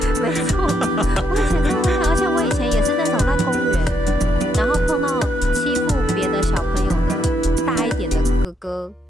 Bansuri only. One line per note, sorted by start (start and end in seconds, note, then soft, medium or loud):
0.00 0.24 A4 loud
0.51 1.14 G4 loud
1.18 1.68 G4 medium
1.72 1.84 A4 loud
1.85 2.55 G4 loud
2.53 3.23 D5 loud
3.21 3.87 B4 loud
3.88 4.51 D5 loud
4.56 4.94 B4 loud
5.23 5.92 B4 loud
5.90 6.57 A4 loud
6.57 6.83 G4 loud
6.85 6.92 G4 medium
6.91 7.92 E4 loud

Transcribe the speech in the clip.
没错，我以前真的会这样，而且我以前也是那种在公园，然后碰到欺负别的小朋友的大一点的哥哥、